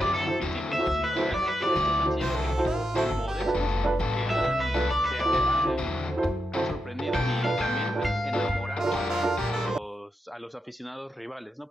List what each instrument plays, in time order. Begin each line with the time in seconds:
Already playing: upright bass F#2, overdriven electric guitar D3 F#3
0.00 overdriven electric guitar C4 E4 D5
0.14 overdriven electric guitar A4
0.27 upright piano E4 F#4 A4 C5, muted overdriven electric guitar stroke
0.42 upright bass E2, overdriven electric guitar D3 F#3 C4 E4
0.71 upright piano A4 C5, overdriven electric guitar E5, muted overdriven electric guitar stroke
0.78 upright piano E4 F#4 A4 C5
0.86 upright bass D2, muted overdriven electric guitar stroke
1.04 overdriven electric guitar B4
1.16 overdriven electric guitar D3 F#3 C4 E4, upright piano E4 F#4 A4 C5
1.31 upright bass F#2, overdriven electric guitar D5, muted overdriven electric guitar stroke
1.47 overdriven electric guitar B4
1.60 upright piano A4 C5, overdriven electric guitar D5, muted overdriven electric guitar stroke
1.66 upright piano E4 F#4 A4 C5
1.76 upright bass D2, overdriven electric guitar D3 F#3 C4 E4
2.04 upright piano E4 F#4 A4 C5, muted overdriven electric guitar stroke
2.21 upright bass C2, overdriven electric guitar D3 F#3 C4 E4, harmonica C5
2.36 harmonica A4
2.49 upright piano A4 C5, muted overdriven electric guitar stroke
2.57 upright piano E4 F#4 A4 C5
2.65 upright bass A1, harmonica F4, muted overdriven electric guitar stroke
2.94 overdriven electric guitar D3 F#3 C4 E4, upright piano E4 F#4 A4 C5, harmonica E4 F#4 A4
3.11 upright bass G1, muted overdriven electric guitar stroke
3.28 harmonica G4
3.39 upright piano A4 B4, muted overdriven electric guitar stroke
3.46 upright piano D4 F4 A4 B4
3.55 upright bass F1, overdriven electric guitar G3 B3 F4 A4
3.84 upright piano D4 F4 A4 B4, muted overdriven electric guitar stroke
3.99 upright bass A1, overdriven electric guitar G3 B3 F4 A4
4.30 upright piano A4 B4, overdriven electric guitar E5, muted overdriven electric guitar stroke
4.36 upright piano D4 F4 A4 B4
4.44 upright bass C2, muted overdriven electric guitar stroke
4.60 overdriven electric guitar B4
4.74 overdriven electric guitar G3 B3 F4 A4, upright piano D4 F4 A4 B4
4.89 upright bass D2, overdriven electric guitar D5, muted overdriven electric guitar stroke
5.05 overdriven electric guitar B4
5.19 upright piano A4 C5, overdriven electric guitar D5, muted overdriven electric guitar stroke
5.25 upright piano E4 F#4 A4 C5
5.33 upright bass C2, overdriven electric guitar D3 F#3 C4 E4
5.64 upright piano E4 F#4 A4 C5, muted overdriven electric guitar stroke
5.78 upright bass E2, overdriven electric guitar D3 F#3 C4 E4
6.09 upright piano A4 C5, muted overdriven electric guitar stroke
6.16 upright piano E4 F#4 A4 C5
6.23 upright bass F#2, muted overdriven electric guitar stroke
6.54 overdriven electric guitar D3 F#3 C4 E4, upright piano E4 F#4 A4 C5
6.69 upright bass G2, muted overdriven electric guitar stroke
6.99 upright piano A4 B4, muted overdriven electric guitar stroke
7.07 upright piano D4 F4 A4 B4
7.14 upright bass B2, overdriven electric guitar G3 B3 F4 A4 G5
7.44 upright piano D4 F4 A4 B4, overdriven electric guitar F5, muted overdriven electric guitar stroke
7.58 upright bass A2, overdriven electric guitar G3 B3 F4 A4 G5
7.89 upright piano A4 B4, muted overdriven electric guitar stroke
7.95 upright piano D4 F4 A4 B4
8.02 upright bass G#2, overdriven electric guitar F5, muted overdriven electric guitar stroke
8.33 overdriven electric guitar G3 B3 F4 A4, upright piano D4 F4 A4 B4
8.47 upright bass G2, muted overdriven electric guitar stroke
8.77 harmonica F4, upright piano A4 A#4, muted overdriven electric guitar stroke
8.84 upright piano D4 F4 A4 A#4
8.92 upright bass F2, overdriven electric guitar G3 D4 F4 A#4, harmonica G4
9.10 harmonica C4 D4 F4
9.23 upright piano D4 F4 A4 A#4, muted overdriven electric guitar stroke
9.38 upright bass A#1, overdriven electric guitar G3 D4 F4 A#4, harmonica G4
9.52 harmonica A4
9.67 upright piano A4 A#4, harmonica C5, muted overdriven electric guitar stroke